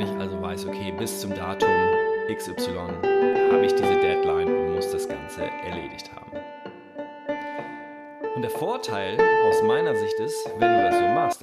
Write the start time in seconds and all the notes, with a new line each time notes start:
Already playing: G3 E4
0.02 G2
0.68 D4
0.98 G2
1.31 D4
1.62 A4
1.92 G2
2.57 B3
2.89 G2
3.03 G4
3.21 B3
3.35 G4
3.51 B3
3.83 G2 G4
4.47 B3
4.77 G2
5.09 D4
5.41 D4
5.72 G2
6.35 D4
6.65 G2
6.98 D4
7.29 D4
7.58 D2
8.24 A4
8.55 D2
8.88 A4
9.19 A4
9.51 D2
10.46 D2
10.62 F4
10.78 D4
10.91 F4